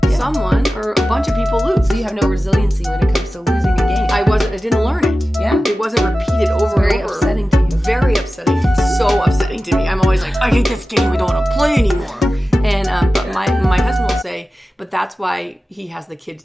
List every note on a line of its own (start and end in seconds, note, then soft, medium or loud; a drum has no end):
0.03 0.54 F#1 loud
0.03 0.24 C#4 medium
0.03 0.24 F#4 medium
0.03 0.24 A#4 loud
0.03 kick loud
0.03 closed hi-hat medium
0.21 closed hi-hat medium
0.34 0.45 E5 medium
0.34 closed hi-hat medium
0.52 0.93 C#4 medium
0.52 0.94 F#4 medium
0.52 0.94 A#4 medium
0.52 kick loud
0.65 snare loud
0.65 closed hi-hat medium
0.83 closed hi-hat medium
0.96 1.22 C#2 medium
0.96 1.26 C#4 medium
0.96 1.26 F#4 medium
0.96 1.26 A#4 medium
0.96 1.08 F#5 medium
0.96 snare loud
0.96 closed hi-hat medium
1.14 1.23 E5 medium
1.28 1.68 F#1 loud
1.28 1.74 E5 loud
1.28 closed hi-hat medium
1.46 closed hi-hat soft
1.59 closed hi-hat medium
1.77 1.88 E1 medium
1.77 kick loud
1.90 cross-stick loud
1.90 closed hi-hat medium
2.08 closed hi-hat medium
2.21 2.47 F#1 loud
2.21 2.42 C#4 medium
2.21 2.42 F#4 medium
2.21 2.43 A#4 medium
2.21 closed hi-hat medium
2.53 3.04 G1 loud
2.53 2.74 B3 loud
2.53 2.74 G4 medium
2.53 2.74 A4 loud
2.53 kick loud
2.53 closed hi-hat medium
2.71 closed hi-hat medium
2.84 2.95 F#5 medium
2.84 closed hi-hat medium
3.02 3.43 B3 medium
3.02 3.44 G4 medium
3.02 3.44 A4 medium
3.02 kick loud
3.15 cross-stick medium
3.15 snare loud
3.15 closed hi-hat medium
3.33 closed hi-hat medium
3.47 3.72 D2 loud
3.47 3.76 B3 medium
3.47 3.76 G4 medium
3.47 3.76 A4 medium
3.47 3.58 G5 medium
3.47 closed hi-hat medium
3.64 3.73 F#5 medium
3.64 kick loud
3.78 4.18 A1 loud
3.78 4.23 B3 loud
3.78 4.23 G4 medium
3.78 4.23 A4 loud
3.78 4.24 F#5 loud
3.78 closed hi-hat medium
3.96 closed hi-hat medium
4.09 snare medium
4.09 closed hi-hat medium
4.26 4.38 G1 medium
4.26 4.44 B3 medium
4.26 4.44 G4 medium
4.26 4.45 A4 medium
4.26 kick medium
4.40 cross-stick loud
4.40 snare medium
4.40 closed hi-hat medium
4.58 closed hi-hat medium
4.71 4.97 C#2 loud
4.71 4.92 B3 medium
4.71 4.92 G4 medium
4.71 4.93 A4 medium
4.71 4.83 E5 medium
4.71 closed hi-hat medium
5.03 5.54 D2 loud
5.03 5.23 D4 loud
5.03 5.24 E4 medium
5.03 5.24 F#4 loud
5.03 closed hi-hat medium
5.21 closed hi-hat medium
5.34 5.45 E5 medium
5.34 closed hi-hat medium
5.51 5.93 D4 medium
5.51 5.93 E4 medium
5.51 5.94 F#4 medium
5.65 snare loud
5.65 closed hi-hat medium
5.83 closed hi-hat medium
5.96 6.22 A1 loud
5.96 6.26 D4 medium
5.96 6.26 E4 medium
5.96 6.26 F#4 medium
5.96 6.08 F#5 medium
5.96 snare loud
5.96 closed hi-hat medium
6.14 6.23 E5 medium
6.28 6.68 D2 loud
6.28 6.74 E5 loud
6.28 closed hi-hat medium
6.46 closed hi-hat medium
6.59 closed hi-hat medium
6.77 6.88 C#2 loud
6.77 kick loud
6.90 cross-stick loud
6.90 closed hi-hat medium
7.08 closed hi-hat medium
7.22 7.47 G1 medium
7.22 7.42 D4 medium
7.22 7.42 E4 medium
7.22 7.43 F#4 medium
7.22 closed hi-hat medium
7.53 8.04 A1 loud
7.53 7.73 C#4 loud
7.53 7.74 F#4 medium
7.53 7.74 A4 loud
7.53 kick loud
7.53 closed hi-hat medium
7.71 closed hi-hat medium
7.84 7.95 F#5 medium
7.84 closed hi-hat medium
8.02 8.43 C#4 medium
8.02 8.43 F#4 medium
8.02 8.44 A4 medium
8.02 kick loud
8.15 snare loud
8.15 closed hi-hat medium
8.33 closed hi-hat medium
8.47 8.72 E2 loud
8.47 8.76 C#4 medium
8.47 8.76 F#4 medium
8.47 8.76 A4 medium
8.47 8.58 A5 medium
8.47 closed hi-hat medium
8.64 8.73 F#5 medium
8.64 kick loud
8.78 9.18 A1 loud
8.78 9.22 C#4 medium
8.78 9.23 F#4 medium
8.78 9.23 A4 loud
8.78 9.24 F#5 loud
8.78 closed hi-hat medium
8.96 closed hi-hat medium
9.09 snare medium
9.09 closed hi-hat medium
9.26 9.38 G1 medium
9.26 9.44 C#4 medium
9.26 9.44 F#4 medium
9.26 9.45 A4 medium
9.26 kick loud
9.40 cross-stick loud
9.40 closed hi-hat medium
9.58 closed hi-hat medium
9.71 9.97 E1 loud
9.71 9.92 C#4 medium
9.71 9.92 F#4 medium
9.71 9.93 A4 medium
9.71 9.82 E5 medium
9.71 closed hi-hat medium
10.03 10.54 F#1 loud
10.03 10.23 C#4 loud
10.03 10.24 F#4 medium
10.03 10.24 A#4 loud
10.03 kick loud
10.03 closed hi-hat medium
10.21 closed hi-hat medium
10.34 10.45 E5 medium
10.34 closed hi-hat medium
10.52 10.93 C#4 medium
10.52 10.94 F#4 medium
10.52 10.94 A#4 medium
10.52 kick loud
10.65 snare loud
10.65 closed hi-hat medium
10.83 closed hi-hat medium
10.97 11.22 C#2 medium
10.97 11.26 C#4 medium
10.97 11.26 F#4 medium
10.97 11.26 A#4 medium
10.97 11.07 F#5 medium
10.97 snare loud
10.97 closed hi-hat medium
11.14 11.23 E5 medium
11.28 11.68 F#1 loud
11.28 11.74 E5 loud
11.28 closed hi-hat medium
11.46 closed hi-hat soft
11.59 closed hi-hat medium
11.77 11.88 E1 loud
11.77 kick loud
11.90 cross-stick loud
11.90 closed hi-hat medium
12.08 closed hi-hat medium
12.22 12.47 F#1 loud
12.22 12.42 C#4 medium
12.22 12.42 F#4 medium
12.22 12.43 A#4 medium
12.22 closed hi-hat medium
12.53 13.04 G1 loud
12.53 12.74 B3 loud
12.53 12.74 G4 medium
12.53 12.74 A4 loud
12.53 kick loud
12.53 closed hi-hat medium
12.71 closed hi-hat medium
12.84 12.95 F#5 medium
12.84 closed hi-hat medium
13.02 13.43 B3 medium
13.02 13.44 G4 medium
13.02 13.44 A4 medium
13.02 kick loud
13.15 cross-stick medium
13.15 snare loud
13.15 closed hi-hat medium
13.33 closed hi-hat medium
13.47 13.72 D2 medium
13.47 13.76 B3 medium
13.47 13.76 G4 medium
13.47 13.76 A4 medium
13.47 13.58 G5 medium
13.47 closed hi-hat medium
13.64 13.73 F#5 medium
13.64 kick loud
13.78 14.18 A1 loud
13.78 14.22 B3 medium
13.78 14.23 G4 medium
13.78 14.23 A4 loud
13.78 14.23 F#5 loud
13.78 closed hi-hat medium
13.96 closed hi-hat soft
14.09 snare medium
14.09 closed hi-hat medium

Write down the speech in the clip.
someone or a bunch of people lose. So you have no resiliency when it comes to losing a game. I wasn't. I didn't learn it. Yeah. it wasn't repeated over very and over. Very upsetting to you. Very upsetting. To, so upsetting to me. I'm always like, I hate this game. I don't want to play anymore. and um, but my my husband will say, but that's why he has the kids